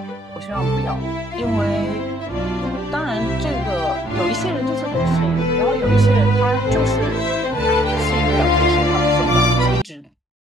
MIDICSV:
0, 0, Header, 1, 6, 480
1, 0, Start_track
1, 0, Key_signature, 0, "major"
1, 0, Tempo, 441176
1, 579, Time_signature, 4, 2, 24, 8
1, 5844, Tempo, 433839
1, 10763, End_track
2, 0, Start_track
2, 0, Title_t, "Violin section"
2, 0, Program_c, 0, 48
2, 0, Note_on_c, 0, 79, 40
2, 339, Note_off_c, 0, 79, 0
2, 589, Note_on_c, 0, 81, 85
2, 923, Note_off_c, 0, 81, 0
2, 952, Note_on_c, 0, 79, 65
2, 1058, Note_on_c, 0, 76, 75
2, 1068, Note_off_c, 0, 79, 0
2, 1414, Note_off_c, 0, 76, 0
2, 1424, Note_on_c, 0, 77, 69
2, 1544, Note_off_c, 0, 77, 0
2, 1545, Note_on_c, 0, 76, 76
2, 2023, Note_off_c, 0, 76, 0
2, 2032, Note_on_c, 0, 72, 78
2, 2378, Note_off_c, 0, 72, 0
2, 2407, Note_on_c, 0, 76, 76
2, 2450, Note_off_c, 0, 76, 0
2, 2507, Note_on_c, 0, 74, 80
2, 2854, Note_off_c, 0, 74, 0
2, 2867, Note_on_c, 0, 72, 69
2, 2980, Note_on_c, 0, 74, 76
2, 2982, Note_off_c, 0, 72, 0
2, 3338, Note_off_c, 0, 74, 0
2, 3345, Note_on_c, 0, 76, 91
2, 3810, Note_off_c, 0, 76, 0
2, 3823, Note_on_c, 0, 77, 74
2, 3938, Note_off_c, 0, 77, 0
2, 3944, Note_on_c, 0, 79, 89
2, 4291, Note_off_c, 0, 79, 0
2, 4303, Note_on_c, 0, 76, 71
2, 4418, Note_off_c, 0, 76, 0
2, 4438, Note_on_c, 0, 77, 98
2, 4777, Note_off_c, 0, 77, 0
2, 4777, Note_on_c, 0, 76, 69
2, 4893, Note_off_c, 0, 76, 0
2, 4901, Note_on_c, 0, 72, 84
2, 5246, Note_off_c, 0, 72, 0
2, 5276, Note_on_c, 0, 74, 85
2, 5376, Note_on_c, 0, 72, 97
2, 5381, Note_off_c, 0, 74, 0
2, 5463, Note_off_c, 0, 72, 0
2, 5610, Note_on_c, 0, 69, 79
2, 5697, Note_off_c, 0, 69, 0
2, 5834, Note_on_c, 0, 71, 105
2, 6193, Note_off_c, 0, 71, 0
2, 6204, Note_on_c, 0, 72, 82
2, 6325, Note_off_c, 0, 72, 0
2, 6332, Note_on_c, 0, 71, 101
2, 6688, Note_off_c, 0, 71, 0
2, 6695, Note_on_c, 0, 70, 84
2, 6741, Note_off_c, 0, 70, 0
2, 6822, Note_on_c, 0, 71, 98
2, 7166, Note_off_c, 0, 71, 0
2, 7179, Note_on_c, 0, 72, 99
2, 7651, Note_off_c, 0, 72, 0
2, 7663, Note_on_c, 0, 74, 94
2, 7707, Note_off_c, 0, 74, 0
2, 7769, Note_on_c, 0, 76, 113
2, 8121, Note_off_c, 0, 76, 0
2, 8128, Note_on_c, 0, 72, 91
2, 8225, Note_on_c, 0, 81, 107
2, 8248, Note_off_c, 0, 72, 0
2, 8589, Note_on_c, 0, 79, 101
2, 8590, Note_off_c, 0, 81, 0
2, 8710, Note_on_c, 0, 77, 105
2, 8716, Note_off_c, 0, 79, 0
2, 9069, Note_off_c, 0, 77, 0
2, 9084, Note_on_c, 0, 79, 109
2, 9198, Note_on_c, 0, 77, 114
2, 9204, Note_off_c, 0, 79, 0
2, 9678, Note_on_c, 0, 74, 119
2, 9682, Note_off_c, 0, 77, 0
2, 10163, Note_off_c, 0, 74, 0
2, 10170, Note_on_c, 0, 86, 119
2, 10521, Note_off_c, 0, 86, 0
2, 10528, Note_on_c, 0, 83, 106
2, 10628, Note_on_c, 0, 79, 103
2, 10645, Note_off_c, 0, 83, 0
2, 10763, Note_off_c, 0, 79, 0
2, 10763, End_track
3, 0, Start_track
3, 0, Title_t, "Viola section"
3, 0, Program_c, 1, 48
3, 86, Note_on_c, 1, 71, 48
3, 173, Note_off_c, 1, 71, 0
3, 331, Note_on_c, 1, 74, 40
3, 573, Note_off_c, 1, 74, 0
3, 1543, Note_on_c, 1, 64, 63
3, 2455, Note_off_c, 1, 64, 0
3, 2514, Note_on_c, 1, 65, 64
3, 2974, Note_off_c, 1, 65, 0
3, 2994, Note_on_c, 1, 67, 61
3, 3943, Note_off_c, 1, 67, 0
3, 3943, Note_on_c, 1, 64, 62
3, 4418, Note_off_c, 1, 64, 0
3, 4420, Note_on_c, 1, 62, 68
3, 4885, Note_off_c, 1, 62, 0
3, 4893, Note_on_c, 1, 60, 65
3, 5369, Note_off_c, 1, 60, 0
3, 5369, Note_on_c, 1, 64, 72
3, 5835, Note_off_c, 1, 64, 0
3, 5835, Note_on_c, 1, 69, 79
3, 6321, Note_off_c, 1, 69, 0
3, 6331, Note_on_c, 1, 71, 92
3, 7268, Note_off_c, 1, 71, 0
3, 7287, Note_on_c, 1, 69, 82
3, 7756, Note_off_c, 1, 69, 0
3, 7777, Note_on_c, 1, 72, 82
3, 8239, Note_on_c, 1, 71, 96
3, 8253, Note_off_c, 1, 72, 0
3, 8715, Note_off_c, 1, 71, 0
3, 8732, Note_on_c, 1, 69, 85
3, 9197, Note_off_c, 1, 69, 0
3, 9199, Note_on_c, 1, 65, 87
3, 9666, Note_off_c, 1, 65, 0
3, 9679, Note_on_c, 1, 65, 92
3, 10624, Note_off_c, 1, 65, 0
3, 10631, Note_on_c, 1, 67, 90
3, 10763, Note_off_c, 1, 67, 0
3, 10763, End_track
4, 0, Start_track
4, 0, Title_t, "Violin section"
4, 0, Program_c, 2, 48
4, 0, Note_on_c, 2, 74, 46
4, 345, Note_off_c, 2, 74, 0
4, 583, Note_on_c, 2, 69, 76
4, 919, Note_off_c, 2, 69, 0
4, 952, Note_on_c, 2, 67, 51
4, 999, Note_off_c, 2, 67, 0
4, 1081, Note_on_c, 2, 64, 76
4, 1426, Note_off_c, 2, 64, 0
4, 1427, Note_on_c, 2, 65, 61
4, 1543, Note_off_c, 2, 65, 0
4, 1549, Note_on_c, 2, 64, 69
4, 2016, Note_off_c, 2, 64, 0
4, 2018, Note_on_c, 2, 60, 61
4, 2378, Note_off_c, 2, 60, 0
4, 2384, Note_on_c, 2, 64, 60
4, 2499, Note_off_c, 2, 64, 0
4, 2499, Note_on_c, 2, 62, 72
4, 2850, Note_off_c, 2, 62, 0
4, 2863, Note_on_c, 2, 60, 60
4, 2974, Note_on_c, 2, 62, 72
4, 2980, Note_off_c, 2, 60, 0
4, 3330, Note_on_c, 2, 64, 73
4, 3335, Note_off_c, 2, 62, 0
4, 3802, Note_off_c, 2, 64, 0
4, 3817, Note_on_c, 2, 65, 68
4, 3933, Note_off_c, 2, 65, 0
4, 3935, Note_on_c, 2, 67, 75
4, 4294, Note_off_c, 2, 67, 0
4, 4299, Note_on_c, 2, 64, 67
4, 4346, Note_off_c, 2, 64, 0
4, 4416, Note_on_c, 2, 65, 89
4, 4766, Note_off_c, 2, 65, 0
4, 4772, Note_on_c, 2, 64, 62
4, 4891, Note_off_c, 2, 64, 0
4, 4892, Note_on_c, 2, 60, 78
4, 5249, Note_off_c, 2, 60, 0
4, 5249, Note_on_c, 2, 62, 71
4, 5366, Note_on_c, 2, 60, 88
4, 5368, Note_off_c, 2, 62, 0
4, 5601, Note_on_c, 2, 57, 71
4, 5605, Note_off_c, 2, 60, 0
4, 5688, Note_off_c, 2, 57, 0
4, 5850, Note_on_c, 2, 59, 76
4, 6201, Note_off_c, 2, 59, 0
4, 6206, Note_on_c, 2, 60, 68
4, 6318, Note_on_c, 2, 59, 88
4, 6326, Note_off_c, 2, 60, 0
4, 6678, Note_on_c, 2, 58, 79
4, 6681, Note_off_c, 2, 59, 0
4, 6794, Note_on_c, 2, 59, 90
4, 6799, Note_off_c, 2, 58, 0
4, 7152, Note_on_c, 2, 60, 91
4, 7159, Note_off_c, 2, 59, 0
4, 7636, Note_on_c, 2, 62, 75
4, 7638, Note_off_c, 2, 60, 0
4, 7758, Note_off_c, 2, 62, 0
4, 7768, Note_on_c, 2, 64, 90
4, 8127, Note_off_c, 2, 64, 0
4, 8129, Note_on_c, 2, 60, 79
4, 8176, Note_off_c, 2, 60, 0
4, 8252, Note_on_c, 2, 69, 106
4, 8604, Note_off_c, 2, 69, 0
4, 8610, Note_on_c, 2, 67, 80
4, 8726, Note_off_c, 2, 67, 0
4, 8750, Note_on_c, 2, 65, 95
4, 9096, Note_off_c, 2, 65, 0
4, 9098, Note_on_c, 2, 67, 82
4, 9204, Note_on_c, 2, 65, 105
4, 9209, Note_off_c, 2, 67, 0
4, 9675, Note_off_c, 2, 65, 0
4, 9691, Note_on_c, 2, 62, 92
4, 10153, Note_on_c, 2, 74, 110
4, 10160, Note_off_c, 2, 62, 0
4, 10513, Note_on_c, 2, 71, 84
4, 10520, Note_off_c, 2, 74, 0
4, 10564, Note_off_c, 2, 71, 0
4, 10641, Note_on_c, 2, 67, 93
4, 10763, Note_off_c, 2, 67, 0
4, 10763, End_track
5, 0, Start_track
5, 0, Title_t, "Cello section"
5, 0, Program_c, 3, 48
5, 570, Note_on_c, 3, 48, 64
5, 978, Note_off_c, 3, 48, 0
5, 1530, Note_on_c, 3, 43, 66
5, 1936, Note_off_c, 3, 43, 0
5, 2492, Note_on_c, 3, 47, 67
5, 2893, Note_off_c, 3, 47, 0
5, 3459, Note_on_c, 3, 48, 68
5, 3856, Note_off_c, 3, 48, 0
5, 4413, Note_on_c, 3, 45, 72
5, 4811, Note_off_c, 3, 45, 0
5, 5362, Note_on_c, 3, 40, 84
5, 5762, Note_off_c, 3, 40, 0
5, 6321, Note_on_c, 3, 44, 84
5, 6723, Note_off_c, 3, 44, 0
5, 7287, Note_on_c, 3, 45, 85
5, 7685, Note_off_c, 3, 45, 0
5, 8248, Note_on_c, 3, 50, 93
5, 10124, Note_off_c, 3, 50, 0
5, 10157, Note_on_c, 3, 47, 87
5, 10763, Note_off_c, 3, 47, 0
5, 10763, End_track
6, 0, Start_track
6, 0, Title_t, "Double bass section"
6, 0, Program_c, 4, 48
6, 0, Note_on_c, 4, 43, 43
6, 339, Note_off_c, 4, 43, 0
6, 573, Note_on_c, 4, 36, 70
6, 980, Note_off_c, 4, 36, 0
6, 1540, Note_on_c, 4, 31, 61
6, 1941, Note_off_c, 4, 31, 0
6, 2495, Note_on_c, 4, 35, 71
6, 2895, Note_off_c, 4, 35, 0
6, 3453, Note_on_c, 4, 36, 69
6, 3853, Note_off_c, 4, 36, 0
6, 4413, Note_on_c, 4, 33, 74
6, 4811, Note_off_c, 4, 33, 0
6, 5363, Note_on_c, 4, 28, 77
6, 5762, Note_off_c, 4, 28, 0
6, 6326, Note_on_c, 4, 32, 91
6, 6725, Note_off_c, 4, 32, 0
6, 7291, Note_on_c, 4, 33, 87
6, 7687, Note_off_c, 4, 33, 0
6, 8244, Note_on_c, 4, 38, 96
6, 10122, Note_off_c, 4, 38, 0
6, 10168, Note_on_c, 4, 35, 90
6, 10763, Note_off_c, 4, 35, 0
6, 10763, End_track
0, 0, End_of_file